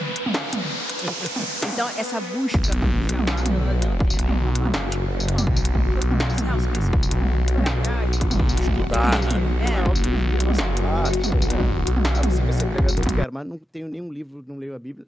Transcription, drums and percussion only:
0.16 closed hi-hat medium
0.26 mid tom medium
0.34 snare loud
0.53 closed hi-hat medium
0.53 mid tom medium
0.90 closed hi-hat medium
0.99 closed hi-hat soft
1.08 kick loud
1.26 closed hi-hat medium
1.36 mid tom medium
1.62 snare medium
1.62 closed hi-hat medium
1.72 mid tom medium
2.54 kick loud
2.64 tambourine medium
2.72 closed hi-hat medium
2.82 kick medium
2.82 mid tom medium
3.09 closed hi-hat medium
3.19 mid tom medium
3.27 snare loud
3.37 tambourine soft
3.46 closed hi-hat medium
3.46 mid tom medium
3.82 closed hi-hat medium
4.00 kick loud
4.10 tambourine medium
4.19 closed hi-hat medium
4.29 mid tom medium
4.55 closed hi-hat medium
4.65 mid tom medium
4.74 snare loud
4.92 closed hi-hat medium
5.20 tambourine soft
5.28 closed hi-hat medium
5.38 mid tom medium
5.38 tambourine medium
5.47 kick loud
5.56 tambourine medium
5.65 closed hi-hat medium
5.75 kick medium
5.75 mid tom medium
6.02 closed hi-hat medium
6.11 mid tom medium
6.20 snare loud
6.30 tambourine soft
6.38 closed hi-hat medium
6.38 mid tom medium
6.75 closed hi-hat medium
6.93 kick loud
7.03 tambourine medium
7.11 closed hi-hat medium
7.21 mid tom medium
7.48 closed hi-hat medium
7.58 mid tom medium
7.66 snare loud
7.85 closed hi-hat medium
8.13 tambourine soft
8.21 kick medium
8.21 closed hi-hat medium
8.31 mid tom medium
8.31 tambourine medium
8.39 kick loud
8.49 tambourine medium
8.57 closed hi-hat medium
8.67 kick medium
8.67 mid tom medium
8.94 closed hi-hat medium
9.04 mid tom medium
9.12 snare loud
9.22 tambourine soft
9.31 closed hi-hat medium
9.31 mid tom medium
9.67 closed hi-hat medium
9.86 kick loud
9.95 tambourine medium
10.04 closed hi-hat medium
10.14 mid tom medium
10.40 closed hi-hat medium
10.50 mid tom medium
10.58 snare loud
10.77 closed hi-hat medium
11.05 tambourine soft
11.13 closed hi-hat medium
11.23 mid tom medium
11.23 tambourine medium
11.32 kick loud
11.42 tambourine medium
11.50 closed hi-hat medium
11.60 kick medium
11.60 mid tom medium
11.87 closed hi-hat medium
11.97 mid tom medium
12.05 snare loud
12.15 tambourine soft
12.23 closed hi-hat medium
12.23 mid tom medium
12.60 closed hi-hat medium
12.78 kick loud
12.88 tambourine medium
12.97 closed hi-hat soft
13.03 kick medium
13.03 closed hi-hat medium
13.03 mid tom medium
13.09 closed hi-hat medium

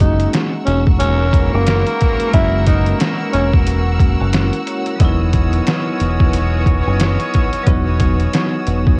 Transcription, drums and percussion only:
0.00 kick medium
0.00 closed hi-hat medium
0.20 closed hi-hat medium
0.33 finger snap medium
0.33 snare loud
0.33 closed hi-hat medium
0.67 closed hi-hat medium
0.87 kick loud
1.00 closed hi-hat loud
1.33 kick loud
1.33 closed hi-hat medium
1.67 finger snap medium
1.67 snare loud
1.67 closed hi-hat medium
1.87 closed hi-hat medium
2.01 kick loud
2.01 closed hi-hat medium
2.20 closed hi-hat medium
2.33 kick loud
2.33 closed hi-hat loud
2.66 kick medium
2.66 closed hi-hat medium
2.86 closed hi-hat medium
3.00 finger snap medium
3.00 snare loud
3.00 closed hi-hat medium
3.33 closed hi-hat medium
3.54 kick loud
3.67 closed hi-hat loud
4.00 kick loud
4.00 closed hi-hat medium
4.33 finger snap medium
4.33 snare loud
4.33 closed hi-hat medium
4.53 closed hi-hat soft
4.67 closed hi-hat medium
4.86 closed hi-hat medium
5.00 kick loud
5.00 closed hi-hat loud
5.33 kick medium
5.33 closed hi-hat medium
5.53 closed hi-hat medium
5.67 finger snap medium
5.67 snare loud
5.67 closed hi-hat medium
6.00 closed hi-hat medium
6.20 kick loud
6.33 closed hi-hat loud
6.66 kick loud
6.66 closed hi-hat medium
7.00 finger snap medium
7.00 snare loud
7.00 closed hi-hat medium
7.20 closed hi-hat soft
7.34 kick loud
7.34 closed hi-hat medium
7.53 closed hi-hat medium
7.67 kick loud
7.67 closed hi-hat medium
8.00 kick medium
8.00 closed hi-hat medium
8.20 closed hi-hat medium
8.33 finger snap medium
8.33 snare loud
8.33 closed hi-hat medium
8.67 closed hi-hat medium
8.87 kick loud

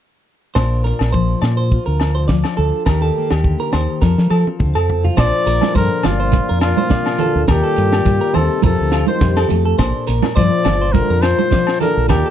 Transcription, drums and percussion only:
0.55 kick medium
0.55 snare medium
0.55 low agogo medium
0.85 snare soft
0.99 snare medium
0.99 low agogo medium
1.14 kick medium
1.42 snare medium
1.42 low agogo medium
1.72 kick medium
2.00 snare medium
2.00 low agogo medium
2.29 kick medium
2.29 snare medium
2.44 snare medium
2.44 low agogo medium
2.86 kick medium
2.86 snare medium
2.86 low agogo medium
3.31 snare medium
3.31 low agogo medium
3.44 kick medium
3.73 snare medium
3.73 low agogo medium
4.02 kick medium
4.02 snare soft
4.18 snare soft
4.30 low agogo medium
4.47 high tom soft
4.60 kick medium
4.60 mid tom medium
4.76 low agogo medium
4.90 floor tom medium
5.05 floor tom medium
5.17 kick medium
5.17 snare medium
5.17 crash medium
5.17 low agogo medium
5.17 shekere medium
5.46 shekere medium
5.61 snare medium
5.61 high conga medium
5.61 low agogo medium
5.75 kick medium
5.75 shekere medium
6.03 snare medium
6.03 low conga medium
6.03 low agogo medium
6.03 shekere medium
6.32 kick medium
6.32 high conga medium
6.32 shekere medium
6.61 snare medium
6.61 low agogo medium
6.61 shekere medium
6.77 high conga medium
6.89 kick medium
6.89 snare medium
6.89 shekere medium
7.06 snare medium
7.06 low agogo medium
7.18 low conga medium
7.18 shekere medium
7.48 kick medium
7.48 snare medium
7.48 low agogo medium
7.48 shekere medium
7.76 shekere medium
7.93 snare medium
7.93 low agogo medium
8.05 kick medium
8.05 shekere medium
8.34 low conga medium
8.34 low agogo medium
8.62 kick medium
8.62 high conga medium
8.62 shekere medium
8.92 snare medium
8.92 low agogo medium
8.92 shekere medium
9.07 high conga medium
9.21 kick medium
9.21 snare medium
9.21 shekere medium
9.37 snare medium
9.37 low agogo medium
9.48 low conga medium
9.48 shekere medium
9.79 kick medium
9.79 snare medium
9.79 low agogo medium
9.79 shekere medium
10.07 snare soft
10.07 shekere medium
10.22 snare medium
10.22 high conga medium
10.22 low agogo medium
10.37 kick medium
10.37 shekere medium
10.64 snare medium
10.64 low conga medium
10.64 low agogo medium
10.64 shekere medium
10.94 kick medium
10.94 high conga medium
10.94 shekere medium
11.22 snare medium
11.22 low agogo medium
11.22 shekere medium
11.39 high conga medium
11.51 kick medium
11.51 snare medium
11.51 shekere medium
11.67 snare medium
11.67 low agogo medium
11.81 low conga medium
11.81 shekere medium
12.08 kick medium
12.08 snare medium
12.08 low conga medium
12.08 low agogo medium
12.08 shekere medium

